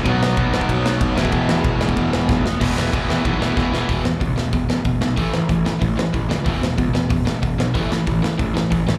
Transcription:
<<
  \new Staff \with { instrumentName = "Distorted electric guitar" } { \time 4/4 \key e \major \tempo 4 = 187 <b, fis b dis'>2.~ <b, fis b dis'>8 <e gis b e'>8~ | <e gis b e'>2.~ <e gis b e'>8 r8 | <e gis b e'>8 <e gis b e'>8 <e gis b e'>8 <e gis b e'>8 <e gis b e'>8 <e gis b e'>8 <e gis b e'>8 <e gis b e'>8 | r1 |
r1 | r1 | r1 | }
  \new Staff \with { instrumentName = "Distorted electric guitar" } { \clef bass \time 4/4 \key e \major <b, fis b>2.~ <b, fis b>8 <e, b, e>8~ | <e, b, e>2.~ <e, b, e>8 r8 | <e, b, e>8 <e, b, e>8 <e, b, e>8 <e, b, e>8 <e, b, e>8 <e, b, e>8 <e, b, e>8 <e, b, e>8 | <e, b, e>8 <e, b,>8 <e, b,>8 <e, b,>8 <e, b,>8 <e, b,>8 <e, b,>8 <e, b,>8 |
<a, e a>8 <a, e>8 <a, e>8 <a, e>8 <a, e>8 <a, e>8 <a, e>8 <a, e>8 | <e, b, e>8 <e, b,>8 <e, b,>8 <e, b,>8 <e, b,>8 <e, b,>8 <e, b,>8 <e, b,>8 | <a, e a>8 <a, e>8 <a, e>8 <a, e>8 <a, e>8 <a, e>8 <a, e>8 <a, e>8 | }
  \new Staff \with { instrumentName = "Overdriven electric guitar" } { \clef bass \time 4/4 \key e \major <b, fis b>2.~ <b, fis b>8 <e, b, e>8~ | <e, b, e>2.~ <e, b, e>8 r8 | <e, b, e>8 <e, b, e>8 <e, b, e>8 <e, b, e>8 <e, b, e>8 <e, b, e>8 <e, b, e>8 <e, b, e>8 | <e, b, e>8 <e, b,>8 <e, b,>8 <e, b,>8 <e, b,>8 <e, b,>8 <e, b,>8 <e, b,>8 |
<a, e a>8 <a, e>8 <a, e>8 <a, e>8 <a, e>8 <a, e>8 <a, e>8 <a, e>8 | <e, b, e>8 <e, b,>8 <e, b,>8 <e, b,>8 <e, b,>8 <e, b,>8 <e, b,>8 <e, b,>8 | <a, e a>8 <a, e>8 <a, e>8 <a, e>8 <a, e>8 <a, e>8 <a, e>8 <a, e>8 | }
  \new Staff \with { instrumentName = "Picked electric bass" } { \clef bass \time 4/4 \key e \major b,,4 b,,8 b,,8 b,,4 b,,8 e,,8 | e,,8 e,,8 e,,4 e,,8 e,,8 b,,8 e,,8 | e,,8 e,,8 e,,8 e,,8 b,,8 e,,8 e,,8 e,,8 | e,,8 e,,8 cis,8 e,,8 e,,8 e,,8 e,,8 b,,8 |
a,,8 a,,8 a,,4 a,,4 a,,8 cis,8 | e,,8 e,,8 cis,8 e,,8 e,,8 e,,8 e,,8 b,,8 | a,,8 a,,8 a,,4 a,,4 a,,8 cis,8 | }
  \new DrumStaff \with { instrumentName = "Drums" } \drummode { \time 4/4 <bd cymr>8 sn8 <bd cymr>8 sn16 bd16 <bd cymr>8 sn8 <bd cymr>8 sn16 bd16 | <bd cymr>8 sn8 <bd cymr>8 sn16 bd16 <bd cymr>8 sn8 <bd sn>8 sn8 | <cymc bd>8 sn8 <bd cymr>8 sn8 <bd cymr>8 sn8 <bd sn>8 sn8 | <hho bd>8 sn8 <hho bd>8 sn8 <hho bd>8 sn8 <hho bd>8 sn8 |
<hho bd>8 sn8 <hho bd>8 sn8 <hho bd>8 sn8 <hho bd>8 sn8 | <hho bd>8 sn8 <hho bd>8 sn8 <hho bd>8 sn8 <hho bd>8 sn8 | <hho bd>8 sn8 <hho bd>8 sn8 <hho bd>8 sn8 <hho bd>8 sn8 | }
>>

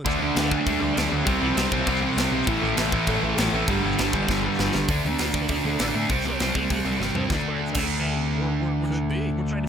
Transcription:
<<
  \new Staff \with { instrumentName = "Overdriven electric guitar" } { \clef bass \time 4/4 \key c \lydian \tempo 4 = 199 <d a d'>8 <d a d'>8 <d a d'>8 <d a d'>8 <d a d'>8 <d a d'>8 <d a d'>8 <d a d'>8 | <c g c'>8 <c g c'>8 <c g c'>8 <c g c'>8 <c g c'>8 <c g c'>8 <c g c'>8 <c g c'>8 | <a, e a>8 <a, e a>8 <a, e a>8 <a, e a>8 <a, e a>8 <a, e a>8 <a, e a>8 <a, e a>8 | <g, d g>8 <g, d g>8 <g, d g>8 <g, d g>8 <g, d g>8 <g, d g>8 <g, d g>8 <g, d g>8 |
<d a d'>8 <d a d'>8 <d a d'>8 <d a d'>8 <d a d'>8 <d a d'>8 <d a d'>8 <d a d'>8 | <c g c'>8 <c g c'>8 <c g c'>8 <c g c'>8 <c g c'>8 <c g c'>8 <c g c'>8 <c g c'>8 | <d a d'>8 r4 <d a d'>2~ <d a d'>8~ | <d a d'>1 | }
  \new Staff \with { instrumentName = "Overdriven electric guitar" } { \clef bass \time 4/4 \key c \lydian <d a d'>1 | <c g c'>1 | <a, e a>1 | <g, d g>1 |
r1 | r1 | r1 | r1 | }
  \new Staff \with { instrumentName = "Picked electric bass" } { \clef bass \time 4/4 \key c \lydian d,8 d,8 d,4 d,8 d,8 d,8 d,8 | c,8 c,8 c,8 c,8 c,4 c,8 b,,8 | a,,8 a,,8 a,,4 a,,8 a,,8 a,,8 a,,8 | g,,8 g,,8 g,,8 g,,8 g,,4 g,,8 g,,8 |
d,8 d,8 d,8 d,8 d,8 d,8 a,,8 a,8 | c,8 c,8 c,8 c,8 c,8 c,8 g,,8 g,8 | d,8 r4 d,2~ d,8~ | d,1 | }
  \new DrumStaff \with { instrumentName = "Drums" } \drummode { \time 4/4 <cymc bd>4 <cymc sn>8 bd8 <cymc bd>4 <cymc sn>4 | <cymc bd>4 <cymc sn>8 bd8 <cymc bd>4 <cymc sn>4 | <cymc bd>4 <cymc sn>8 bd8 <cymc bd>4 <cymc sn>4 | <cymc bd>4 <cymc sn>8 bd8 <bd sn>4 sn8 sn8 |
<hho bd>4 <hho sn>8 bd8 <hho bd>4 <hho sn>4 | <hho bd>4 <hho sn>8 bd8 <hho bd>4 sn8 tomfh8 | <bd sn>4 r8 <cymc bd>8 r4 r4 | r4 r4 r4 r4 | }
>>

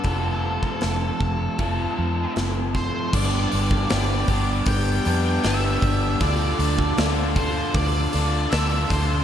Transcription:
<<
  \new Staff \with { instrumentName = "Lead electric guitar" } { \time 4/4 \key g \mixolydian \tempo 4 = 78 a'2. r8 c''8 | d''2 g''4 e''4 | d''4 r8 c''8 d''4 e''8 c''8 | }
  \new Staff \with { instrumentName = "Overdriven electric guitar" } { \time 4/4 \key g \mixolydian <f a c' f' a'>2 <f a c' f' a'>2 | <g, d g b d' g'>8 <g b d' g'>8 <g b d' g'>8 <g b d' g'>4 <g b d' g'>8 <g b d' g'>4 | <d d' f' a'>8 <d' f' a'>8 <d d' f' a'>8 <d' f' a'>4 <d' f' a'>8 <d d' f' a'>4 | }
  \new Staff \with { instrumentName = "Fingered electric bass" } { \clef bass \time 4/4 \key g \mixolydian f,,4 f,,8 f,,8 f,,8 f,8 fis,,4 | g,,8 g,,8 g,,8 g,,8 g,,8 f,8 g,,8 g,,8 | d,8 d,8 d,4 d,8 d,8 d,8 d,8 | }
  \new DrumStaff \with { instrumentName = "Drums" } \drummode { \time 4/4 <hho bd>8. bd16 <hho sn>8 bd8 <hho bd>4 <hho sn>8 <bd sn>8 | <cymc bd>8 hho16 bd16 <hho sn>8 <hho bd>8 <hho bd>8 hho8 <hho sn>8 <hho bd>8 | <hho bd>8 hho16 bd16 <hho sn>8 <hho bd>8 <hho bd>8 hho8 <hho sn>8 <hho bd sn>8 | }
>>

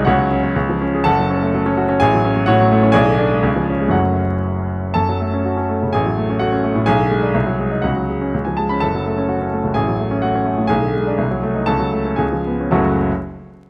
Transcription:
<<
  \new Staff \with { instrumentName = "Grand piano" } { \time 2/4 \key fis \minor \tempo 4 = 123 <fis' cis'' fis''>4 r4 | <a' fis'' a''>2 | <gis' gis''>4 <fis' cis'' fis''>4 | <gis' d'' gis''>2 |
<fis' cis'' fis''>4. r8 | <a' a''>2 | <gis' gis''>4 <fis' fis''>4 | <gis' gis''>2 |
<fis' fis''>4 r16 gis''16 a''16 b''16 | <a' a''>2 | <gis' gis''>4 <fis' fis''>4 | <gis' gis''>2 |
<a' a''>4 <gis' gis''>4 | <fis,, cis, fis a cis' fis' a''>8 r4. | }
  \new Staff \with { instrumentName = "Grand piano" } { \clef bass \time 2/4 \key fis \minor cis,16 fis16 cis'16 fis16 cis,16 eis16 cis'16 gis'16 | fis,,16 fis16 cis'16 a16 fis16 cis'16 fis'16 cis'16 | a,,16 fis16 cis'16 fis16 a,16 fis16 a16 cis'16 | b,,16 d16 d'16 gis16 cis,16 eis16 cis'16 gis16 |
<fis,, fis, fis a cis'>2 | fis,16 fis16 a16 cis'16 fis'16 cis'16 a16 cis16 | a,,16 fis16 a16 cis'16 a16 cis'16 a16 a,16 | b,,16 d16 gis16 d'16 bis,,16 fis16 gis16 dis'16 |
cis,16 fis16 gis16 cis'16 cis,16 eis16 gis16 cis'16 | fis,,16 fis16 a16 cis'16 fis'16 cis'16 a16 cis,16 | a,,16 fis16 a16 cis'16 a16 cis'16 a16 a,16 | b,,16 d16 gis16 d'16 c,16 ges16 a16 ees'16 |
cis,16 fis16 a16 cis'16 cis,16 eis16 b16 cis'16 | r2 | }
>>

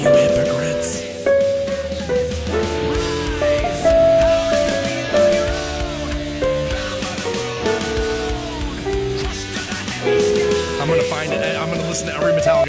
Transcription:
\new Staff \with { instrumentName = "Nylon-string guitar" } { \time 6/8 \key d \minor \tempo 4. = 48 << { d''4. cis''4 b'8 | a'4 d''16 f''16 e''8. d''16 cis''8 | d''4. c''4 bes'8 | a'4. g'8 r4 |
gis'4 b'8 cis''4 d''16 e''16 | } \\ { <gis, b eis'>2. | <a, d' f'>4. <a, cis' e'>4. | <d a f'>2. | <d bes e'>2. |
<gis, b eis'>4. <a, g e'>4. | } >> }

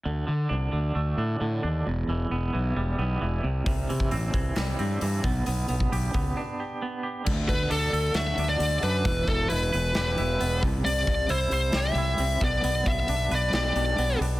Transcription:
<<
  \new Staff \with { instrumentName = "Lead electric guitar" } { \time 4/4 \key d \mixolydian \tempo 4 = 134 r1 | r1 | r1 | r1 |
r8 b'8 a'4 e''8. d''8. b'8~ | b'8 a'8 b'4 b'4. r8 | d''4 c''8 c''8 e''4. d''8~ | d''8 e''4 d''8 d''4. r8 | }
  \new Staff \with { instrumentName = "Clean electric guitar" } { \time 4/4 \key d \mixolydian d8 d8 d'8 d8 a8 d'8 d8 d'8 | e,8 e8 b8 e8 g8 b8 e8 c8 | c8 e8 c'8 e8 g8 c'8 e8 b8 | b8 b8 g'8 b8 d'8 g'8 b8 g'8 |
d4 d'8 a'8 fis'8 d'8 d8 d'8 | e4 e'8 b'8 g'8 e'8 b8 c8 | c4 e'8 c''8 g'8 e'8 c'8 b8 | b4 d'8 b'8 g'8 d'8 b8 d'8 | }
  \new Staff \with { instrumentName = "Fingered electric bass" } { \clef bass \time 4/4 \key d \mixolydian d,8 d8 c,8 d,8 d,8 a,8 a,8 dis,8 | e,,8 e,,8 e,,8 b,,8 e,,8 b,,8 e,,8 c,8 | c,8 c8 a,,8 c,8 c,8 g,8 g,8 b,,8 | b,,8 b,,8 b,,8 cis,8 r2 |
d,8 d,8 d,8 d,8 d,8 d,8 d,8 fis,8 | e,,8 e,,8 e,,8 e,,8 e,,8 e,,8 e,,8 c,8 | c,8 c,8 c,8 c,8 c,8 c,8 c,8 b,,8 | b,,8 b,,8 b,,8 b,,8 b,,8 b,,8 b,,8 b,,8 | }
  \new DrumStaff \with { instrumentName = "Drums" } \drummode { \time 4/4 r4 r4 r4 r4 | r4 r4 r4 r4 | <hho bd>8 hho16 bd16 hho8 <hho bd>8 <hho sn>8 hho8 hho8 <hho bd>8 | hho8 hho16 bd16 hho8 <hho bd>8 r4 r4 |
<cymc bd>8 <hho bd>8 hho8 hho8 <hho sn>8 hho8 hho8 hho8 | <hho bd>8 <hho bd>8 hho8 hho8 <hho sn>8 hho8 hho8 <hho bd>8 | hho8 <hho bd>8 hho8 hho8 <hho sn>8 hho8 hho8 <hho bd>8 | hho8 <hho bd>8 hho8 hho8 <hho sn>8 hho8 hho8 hho8 | }
>>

